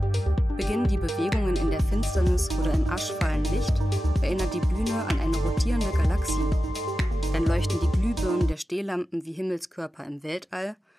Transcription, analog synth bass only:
Already playing: G2
0.26 D2
0.61 G1
0.97 A#1
1.44 G1
1.79 G1
2.15 D2
2.50 G1
2.86 A1
3.33 G1
3.68 G2
4.04 D2
4.39 G1
4.75 A#1
5.22 G1
5.57 G1
5.93 D2
6.28 G1
6.64 A1
7.11 G1
7.46 G2
7.82 D2
8.17 G1

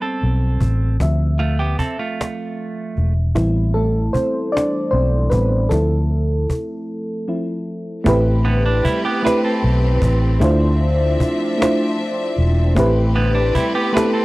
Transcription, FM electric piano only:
Already playing: G3 B3 C4
1.00 F3 C4 E5
3.35 E3 G3 B3 C4 E4
3.74 A3 A4
4.13 C4 C5
4.52 D4 D5
4.91 C4 C5
5.30 G3 B3 C4 B4
5.69 F3 A3 C4 E4 A4
7.28 F3 C4 E4
8.04 A3 B3 E4 G4
8.09 C4 B4
9.23 A3 C4 E4 G4
9.27 B4
10.40 A3 D4 E4 F4
10.44 C5
11.58 A3 D4 E4 F4
11.62 C5
12.75 A3 C4 E4 G4
12.80 B4
13.93 A3 B3 E4 G4
13.97 C4 A4

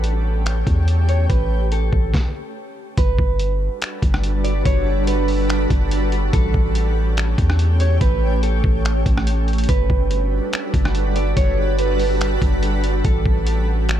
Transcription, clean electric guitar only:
Already playing: A4
1.09 C#5
1.29 B4
1.72 A4
2.98 B4
4.44 D5
4.65 C#5
5.08 B4
6.34 A4
7.80 C#5
8.01 B4
8.43 A4
9.69 B4
11.16 D5
11.37 C#5
11.79 B4
13.05 A4

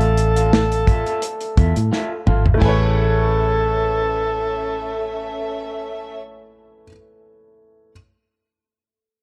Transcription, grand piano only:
Already playing: A3 A4 D5 E5 F5
2.54 A3 E4
2.61 G#5
2.65 B4 C#5

